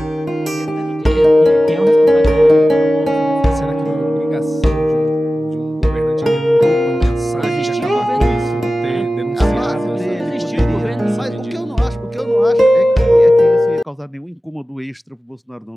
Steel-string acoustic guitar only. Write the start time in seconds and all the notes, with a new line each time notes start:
Already playing: D#3 C#4 G4
0.27 F4
0.46 G4
0.68 G4
1.05 D#3 A#4
1.24 D#4
1.45 C#4
1.68 A#4
1.87 D#4
2.07 C#4
2.26 D#3 A#4
2.50 D#4
2.70 C#4
3.06 C#4
3.44 D#3
3.85 A#3
4.64 D#3 G4
5.83 D#3
6.22 C#3
6.26 A#4
6.61 C3 F4
7.00 A#2
7.43 F4
7.82 G#4
8.20 A#2 F4
8.63 F4
9.40 A#2 G#3 D4
10.20 D4
10.58 A#2
10.99 G#3
11.79 A#2
12.18 A#4
12.59 C5
12.96 A#2 A#4
13.39 G4
13.78 G4